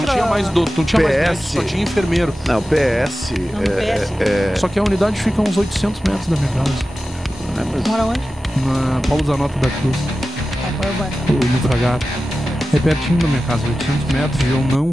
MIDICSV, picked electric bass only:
0, 0, Header, 1, 3, 480
1, 0, Start_track
1, 0, Key_signature, -1, "minor"
1, 0, Tempo, 597610
1, 63, Time_signature, 4, 2, 24, 8
1, 11849, End_track
2, 0, Start_track
2, 0, Title_t, "Picked electric bass"
2, 0, Program_c, 0, 34
2, 60, Note_on_c, 0, 26, 79
2, 172, Note_off_c, 0, 26, 0
2, 182, Note_on_c, 0, 26, 65
2, 294, Note_off_c, 0, 26, 0
2, 301, Note_on_c, 0, 26, 73
2, 413, Note_off_c, 0, 26, 0
2, 419, Note_on_c, 0, 26, 74
2, 532, Note_off_c, 0, 26, 0
2, 657, Note_on_c, 0, 26, 77
2, 767, Note_off_c, 0, 26, 0
2, 771, Note_on_c, 0, 36, 93
2, 888, Note_off_c, 0, 36, 0
2, 891, Note_on_c, 0, 26, 76
2, 1008, Note_off_c, 0, 26, 0
2, 1013, Note_on_c, 0, 34, 97
2, 1129, Note_off_c, 0, 34, 0
2, 1137, Note_on_c, 0, 26, 73
2, 1251, Note_off_c, 0, 26, 0
2, 1254, Note_on_c, 0, 26, 77
2, 1369, Note_off_c, 0, 26, 0
2, 1376, Note_on_c, 0, 26, 74
2, 1490, Note_off_c, 0, 26, 0
2, 1501, Note_on_c, 0, 26, 99
2, 1609, Note_off_c, 0, 26, 0
2, 1614, Note_on_c, 0, 26, 76
2, 1729, Note_off_c, 0, 26, 0
2, 1736, Note_on_c, 0, 33, 91
2, 1850, Note_off_c, 0, 33, 0
2, 1857, Note_on_c, 0, 26, 76
2, 1971, Note_off_c, 0, 26, 0
2, 1977, Note_on_c, 0, 26, 80
2, 2091, Note_off_c, 0, 26, 0
2, 2097, Note_on_c, 0, 26, 69
2, 2211, Note_off_c, 0, 26, 0
2, 2217, Note_on_c, 0, 26, 69
2, 2331, Note_off_c, 0, 26, 0
2, 2340, Note_on_c, 0, 26, 72
2, 2453, Note_off_c, 0, 26, 0
2, 2584, Note_on_c, 0, 26, 76
2, 2695, Note_off_c, 0, 26, 0
2, 2700, Note_on_c, 0, 36, 84
2, 2812, Note_off_c, 0, 36, 0
2, 2822, Note_on_c, 0, 26, 73
2, 2932, Note_off_c, 0, 26, 0
2, 2937, Note_on_c, 0, 34, 89
2, 3051, Note_off_c, 0, 34, 0
2, 3064, Note_on_c, 0, 26, 75
2, 3175, Note_off_c, 0, 26, 0
2, 3180, Note_on_c, 0, 26, 76
2, 3293, Note_off_c, 0, 26, 0
2, 3299, Note_on_c, 0, 26, 78
2, 3409, Note_off_c, 0, 26, 0
2, 3414, Note_on_c, 0, 26, 97
2, 3527, Note_off_c, 0, 26, 0
2, 3532, Note_on_c, 0, 26, 72
2, 3648, Note_off_c, 0, 26, 0
2, 3662, Note_on_c, 0, 33, 80
2, 3774, Note_off_c, 0, 33, 0
2, 3778, Note_on_c, 0, 26, 77
2, 3892, Note_off_c, 0, 26, 0
2, 3903, Note_on_c, 0, 26, 86
2, 4014, Note_off_c, 0, 26, 0
2, 4021, Note_on_c, 0, 26, 69
2, 4134, Note_off_c, 0, 26, 0
2, 4138, Note_on_c, 0, 26, 78
2, 4252, Note_off_c, 0, 26, 0
2, 4259, Note_on_c, 0, 26, 73
2, 4372, Note_off_c, 0, 26, 0
2, 4497, Note_on_c, 0, 26, 77
2, 4611, Note_off_c, 0, 26, 0
2, 4626, Note_on_c, 0, 36, 97
2, 4731, Note_off_c, 0, 36, 0
2, 4736, Note_on_c, 0, 26, 80
2, 4851, Note_off_c, 0, 26, 0
2, 4865, Note_on_c, 0, 34, 99
2, 4976, Note_off_c, 0, 34, 0
2, 4984, Note_on_c, 0, 26, 78
2, 5095, Note_off_c, 0, 26, 0
2, 5102, Note_on_c, 0, 26, 81
2, 5214, Note_off_c, 0, 26, 0
2, 5229, Note_on_c, 0, 26, 67
2, 5338, Note_off_c, 0, 26, 0
2, 5344, Note_on_c, 0, 28, 94
2, 5455, Note_off_c, 0, 28, 0
2, 5467, Note_on_c, 0, 29, 90
2, 5573, Note_off_c, 0, 29, 0
2, 5578, Note_on_c, 0, 26, 96
2, 5692, Note_off_c, 0, 26, 0
2, 5697, Note_on_c, 0, 29, 91
2, 5811, Note_off_c, 0, 29, 0
2, 5830, Note_on_c, 0, 26, 89
2, 5931, Note_off_c, 0, 26, 0
2, 5936, Note_on_c, 0, 26, 75
2, 6051, Note_off_c, 0, 26, 0
2, 6058, Note_on_c, 0, 26, 75
2, 6168, Note_off_c, 0, 26, 0
2, 6173, Note_on_c, 0, 26, 72
2, 6289, Note_off_c, 0, 26, 0
2, 6418, Note_on_c, 0, 26, 72
2, 6532, Note_off_c, 0, 26, 0
2, 6546, Note_on_c, 0, 36, 89
2, 6647, Note_off_c, 0, 36, 0
2, 6652, Note_on_c, 0, 26, 83
2, 6769, Note_off_c, 0, 26, 0
2, 6787, Note_on_c, 0, 34, 91
2, 6894, Note_off_c, 0, 34, 0
2, 6899, Note_on_c, 0, 26, 73
2, 7007, Note_off_c, 0, 26, 0
2, 7012, Note_on_c, 0, 26, 70
2, 7122, Note_off_c, 0, 26, 0
2, 7127, Note_on_c, 0, 26, 73
2, 7246, Note_off_c, 0, 26, 0
2, 7251, Note_on_c, 0, 28, 90
2, 7368, Note_off_c, 0, 28, 0
2, 7382, Note_on_c, 0, 29, 83
2, 7489, Note_off_c, 0, 29, 0
2, 7494, Note_on_c, 0, 26, 95
2, 7610, Note_off_c, 0, 26, 0
2, 7616, Note_on_c, 0, 29, 90
2, 7731, Note_off_c, 0, 29, 0
2, 7744, Note_on_c, 0, 26, 83
2, 7855, Note_off_c, 0, 26, 0
2, 7858, Note_on_c, 0, 26, 78
2, 7972, Note_off_c, 0, 26, 0
2, 7981, Note_on_c, 0, 26, 69
2, 8093, Note_off_c, 0, 26, 0
2, 8108, Note_on_c, 0, 26, 71
2, 8217, Note_off_c, 0, 26, 0
2, 8348, Note_on_c, 0, 26, 83
2, 8457, Note_off_c, 0, 26, 0
2, 8461, Note_on_c, 0, 36, 98
2, 8573, Note_off_c, 0, 36, 0
2, 8585, Note_on_c, 0, 26, 76
2, 8691, Note_off_c, 0, 26, 0
2, 8695, Note_on_c, 0, 34, 86
2, 8810, Note_off_c, 0, 34, 0
2, 8824, Note_on_c, 0, 26, 79
2, 8933, Note_off_c, 0, 26, 0
2, 8937, Note_on_c, 0, 26, 77
2, 9051, Note_off_c, 0, 26, 0
2, 9057, Note_on_c, 0, 26, 70
2, 9167, Note_off_c, 0, 26, 0
2, 9172, Note_on_c, 0, 26, 99
2, 9288, Note_off_c, 0, 26, 0
2, 9299, Note_on_c, 0, 26, 75
2, 9409, Note_off_c, 0, 26, 0
2, 9413, Note_on_c, 0, 33, 93
2, 9528, Note_off_c, 0, 33, 0
2, 9538, Note_on_c, 0, 26, 77
2, 9651, Note_off_c, 0, 26, 0
2, 9654, Note_on_c, 0, 26, 87
2, 9769, Note_off_c, 0, 26, 0
2, 9773, Note_on_c, 0, 26, 70
2, 9884, Note_off_c, 0, 26, 0
2, 9889, Note_on_c, 0, 26, 74
2, 10006, Note_off_c, 0, 26, 0
2, 10010, Note_on_c, 0, 26, 76
2, 10126, Note_off_c, 0, 26, 0
2, 10258, Note_on_c, 0, 26, 78
2, 10366, Note_off_c, 0, 26, 0
2, 10371, Note_on_c, 0, 36, 95
2, 10487, Note_off_c, 0, 36, 0
2, 10492, Note_on_c, 0, 26, 81
2, 10607, Note_off_c, 0, 26, 0
2, 10612, Note_on_c, 0, 34, 88
2, 10725, Note_off_c, 0, 34, 0
2, 10730, Note_on_c, 0, 26, 73
2, 10846, Note_off_c, 0, 26, 0
2, 10853, Note_on_c, 0, 26, 74
2, 10967, Note_off_c, 0, 26, 0
2, 10974, Note_on_c, 0, 26, 74
2, 11085, Note_off_c, 0, 26, 0
2, 11090, Note_on_c, 0, 26, 93
2, 11199, Note_off_c, 0, 26, 0
2, 11204, Note_on_c, 0, 26, 75
2, 11322, Note_off_c, 0, 26, 0
2, 11334, Note_on_c, 0, 33, 88
2, 11448, Note_off_c, 0, 33, 0
2, 11454, Note_on_c, 0, 26, 78
2, 11567, Note_off_c, 0, 26, 0
2, 11572, Note_on_c, 0, 26, 90
2, 11686, Note_off_c, 0, 26, 0
2, 11690, Note_on_c, 0, 26, 72
2, 11801, Note_off_c, 0, 26, 0
2, 11806, Note_on_c, 0, 26, 74
2, 11849, Note_off_c, 0, 26, 0
2, 11849, End_track
3, 0, Start_track
3, 0, Title_t, "Muted picked electric bass strokes"
3, 539, Note_on_c, 9, 29, 35
3, 620, Note_off_c, 9, 29, 0
3, 2462, Note_on_c, 9, 29, 34
3, 2542, Note_off_c, 9, 29, 0
3, 4376, Note_on_c, 9, 29, 33
3, 4457, Note_off_c, 9, 29, 0
3, 6304, Note_on_c, 9, 29, 35
3, 6385, Note_off_c, 9, 29, 0
3, 8222, Note_on_c, 9, 29, 36
3, 8303, Note_off_c, 9, 29, 0
3, 10138, Note_on_c, 9, 29, 36
3, 10218, Note_off_c, 9, 29, 0
3, 11849, End_track
0, 0, End_of_file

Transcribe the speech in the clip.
Não tinha mais doutor, não tinha mais médico, só tinha enfermeiro. Não, PS. Não, no é- PS. é- Só que a unidade fica a uns 800 metros da minha casa. É, mas- Mora onde? Na Paulo Zanota da Cruz, Tá, qual é o bairro? o- no Fragata. É pertinho da minha casa, 800 metros, e eu não